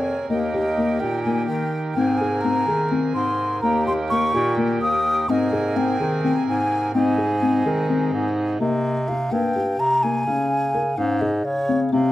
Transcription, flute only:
0.00 0.27 C#5 medium
0.29 1.02 D#5 medium
1.00 1.22 G5 medium
1.23 1.46 G#5 medium
1.46 1.80 G5 medium
1.94 2.19 G5 medium
2.17 2.43 G#5 medium
2.41 2.90 A#5 medium
3.14 3.59 C6 medium
3.62 3.84 A#5 medium
3.87 3.93 C6 medium
4.10 4.54 C#6 medium
4.82 5.31 D#6 medium
5.29 5.78 D#5 medium
5.77 6.24 G5 medium
6.24 6.46 G5 medium
6.48 6.91 G#5 medium
6.94 8.33 G#5 medium
8.61 9.10 D#5 medium
9.08 9.33 F5 medium
9.32 9.81 G5 medium
9.80 10.04 A#5 medium
10.03 10.99 G#5 medium
10.98 11.22 F5 medium
11.21 11.46 D#5 medium
11.45 11.80 C#5 medium
11.93 12.11 F5 medium

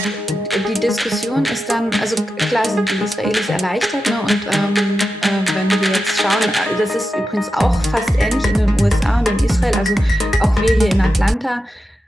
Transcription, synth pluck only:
0.05 0.07 G#3 loud
0.28 0.32 D#3 medium
0.65 0.67 G#4 loud
0.88 0.90 G#3 loud
1.12 1.14 G#3 loud
1.36 1.39 D#3 medium
1.70 1.72 G#4 loud
1.94 1.96 G#3 loud
2.17 2.19 G#3 loud
2.41 2.45 D#3 medium
2.77 2.79 G#4 loud
3.01 3.03 G#3 loud
3.24 3.26 G#3 loud
3.48 3.51 D#3 medium
3.83 3.85 G#4 loud
4.06 4.08 G#3 medium
4.30 4.32 G#3 medium
4.53 4.57 D#3 medium
4.77 4.79 G#4 loud
5.01 5.03 G#3 medium
5.24 5.27 G#3 loud
5.48 5.52 D#3 medium
5.72 5.74 G#4 loud
5.95 5.97 G#3 loud
6.19 6.21 G#4 loud
6.42 6.45 G#3 loud
7.61 7.63 G#3 loud
7.84 7.88 D#3 medium
8.21 8.23 G#4 loud
8.44 8.46 G#3 loud
8.68 8.70 G#3 loud
8.91 8.95 D#3 medium
9.26 9.28 G#4 loud
9.49 9.52 G#3 loud
9.73 9.75 G#3 loud
9.97 10.01 D#3 medium
10.33 10.35 G#4 loud
10.57 10.59 G#3 loud
10.80 10.82 G#3 loud
11.04 11.07 D#3 medium

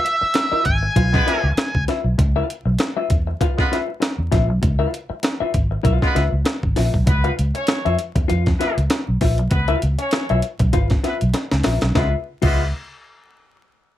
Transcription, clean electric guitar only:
0.05 muted clean electric guitar stroke soft
0.21 muted clean electric guitar stroke soft
0.35 muted clean electric guitar stroke soft
0.52 0.65 F4 medium
0.52 0.65 B4 medium
0.52 0.65 E5 medium
0.66 muted clean electric guitar stroke soft
0.83 muted clean electric guitar stroke soft
0.96 1.15 F4 medium
0.96 1.13 B4 medium
0.96 1.12 F5 medium
1.13 muted clean electric guitar stroke medium
1.26 1.42 F4 medium
1.26 1.42 B4 medium
1.26 1.43 E5 medium
1.44 muted clean electric guitar stroke soft
1.58 muted clean electric guitar stroke soft
1.88 2.04 F4 medium
1.88 2.04 B4 medium
1.88 2.03 E5 medium
2.04 muted clean electric guitar stroke medium
2.18 muted clean electric guitar stroke medium
2.36 2.47 F4 medium
2.36 2.47 B4 medium
2.36 2.48 F5 medium
2.48 muted clean electric guitar stroke soft
2.66 muted clean electric guitar stroke soft
2.80 muted clean electric guitar stroke soft
2.97 3.09 F4 medium
2.97 3.10 B4 medium
2.97 3.10 E5 medium
3.27 muted clean electric guitar stroke medium
3.41 3.60 F4 medium
3.41 3.57 B4 medium
3.41 3.57 F5 loud
3.58 muted clean electric guitar stroke soft
3.72 3.87 F4 medium
3.72 3.87 B4 medium
3.72 3.87 E5 medium
3.88 muted clean electric guitar stroke medium
4.00 muted clean electric guitar stroke soft
4.32 4.47 F4 medium
4.32 4.47 B4 medium
4.32 4.48 E5 medium
4.49 muted clean electric guitar stroke medium
4.62 muted clean electric guitar stroke soft
4.79 4.91 F4 medium
4.79 4.92 B4 medium
4.79 4.93 F5 medium
4.92 muted clean electric guitar stroke soft
5.10 muted clean electric guitar stroke medium
5.23 muted clean electric guitar stroke soft
5.40 5.53 F4 medium
5.40 5.53 B4 medium
5.40 5.54 E5 medium
5.71 muted clean electric guitar stroke soft
5.83 6.05 F4 medium
5.83 6.01 B4 medium
5.83 6.01 F5 loud
6.01 muted clean electric guitar stroke medium
6.15 6.31 F4 medium
6.15 6.31 B4 medium
6.15 6.30 E5 medium
6.31 muted clean electric guitar stroke soft
6.45 muted clean electric guitar stroke soft
6.76 6.92 F4 medium
6.76 6.92 B4 medium
6.76 6.92 E5 medium
6.93 muted clean electric guitar stroke soft
7.06 muted clean electric guitar stroke soft
7.24 7.36 F4 medium
7.24 7.36 B4 medium
7.24 7.38 F5 medium
7.37 muted clean electric guitar stroke soft
7.55 muted clean electric guitar stroke soft
7.68 muted clean electric guitar stroke soft
7.85 7.98 F4 medium
7.85 7.98 B4 medium
7.85 7.98 E5 medium
7.99 muted clean electric guitar stroke soft
8.16 muted clean electric guitar stroke medium
8.28 8.48 F4 medium
8.28 8.46 B4 medium
8.28 8.46 F5 medium
8.47 muted clean electric guitar stroke medium
8.60 8.75 F4 medium
8.60 8.76 B4 medium
8.60 8.76 E5 medium
8.78 muted clean electric guitar stroke soft
8.91 muted clean electric guitar stroke soft
9.21 9.37 F4 medium
9.21 9.37 B4 medium
9.21 9.37 E5 medium
9.40 muted clean electric guitar stroke medium
9.52 muted clean electric guitar stroke soft
9.68 9.81 F4 medium
9.68 9.82 B4 medium
9.68 9.82 F5 medium
9.82 muted clean electric guitar stroke soft
9.99 muted clean electric guitar stroke soft
10.13 muted clean electric guitar stroke soft
10.30 10.42 F4 medium
10.30 10.42 B4 medium
10.30 10.42 E5 loud
10.43 muted clean electric guitar stroke soft
10.60 muted clean electric guitar stroke medium
10.73 10.93 F4 medium
10.73 10.90 B4 loud
10.73 10.90 F5 medium
10.90 muted clean electric guitar stroke soft
11.03 11.20 F4 medium
11.03 11.20 B4 medium
11.03 11.19 E5 medium
11.20 muted clean electric guitar stroke soft
11.34 muted clean electric guitar stroke soft
11.64 11.80 F4 medium
11.64 11.81 B4 medium
11.64 11.80 E5 medium
11.81 muted clean electric guitar stroke medium
11.95 12.15 F4 medium
11.95 12.16 B4 medium
11.95 12.16 E5 medium
12.42 12.59 F4 medium
12.42 12.60 B4 medium
12.42 12.60 E5 medium

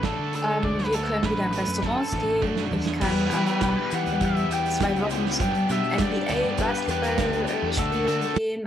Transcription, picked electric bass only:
0.00 0.15 A1 medium
0.19 0.60 D3 medium
0.63 1.19 D2 medium
1.23 1.64 A1 medium
1.68 1.95 F#2 medium
2.12 2.40 A1 medium
2.43 2.69 F#2 medium
2.73 2.99 E2 medium
3.02 3.29 E2 loud
3.32 3.46 E3 medium
3.62 3.75 B1 medium
3.92 4.08 E3 medium
4.07 4.95 E2 medium
4.95 5.36 C#2 medium
5.40 5.54 G2 loud
5.70 5.96 B2 medium
5.99 6.13 G3 medium
6.29 6.43 D2 loud
6.44 6.71 G2 medium
6.88 7.15 E2 medium
7.18 7.45 D2 medium
7.62 7.76 E2 loud
7.78 8.04 D2 loud
8.08 8.21 D3 medium

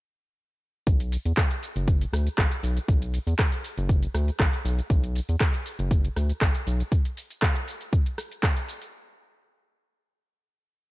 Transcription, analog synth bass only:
0.87 1.17 B1 loud
1.25 1.33 E2 medium
1.76 2.05 F#1 loud
2.13 2.29 D2 medium
2.38 2.46 B1 medium
2.63 2.79 B1 medium
2.88 3.19 B1 medium
3.27 3.34 E2 medium
3.78 4.07 F#1 loud
4.14 4.30 D2 medium
4.40 4.48 B1 medium
4.65 4.81 B1 loud
4.90 5.20 B1 loud
5.29 5.36 E2 medium
5.79 6.09 F#1 loud
6.16 6.32 D2 medium
6.41 6.49 B1 medium
6.67 6.82 B1 loud

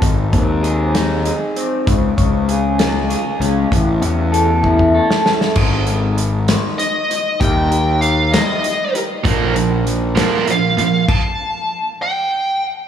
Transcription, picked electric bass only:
0.02 0.35 G#1 medium
0.33 1.30 D#2 medium
1.87 2.11 C#2 medium
2.18 3.14 C#2 medium
3.40 3.65 C#2 medium
3.71 4.01 A1 medium
4.01 4.98 E2 medium
5.56 6.52 G#1 medium
7.41 8.37 D#2 medium
9.25 10.20 A#1 medium

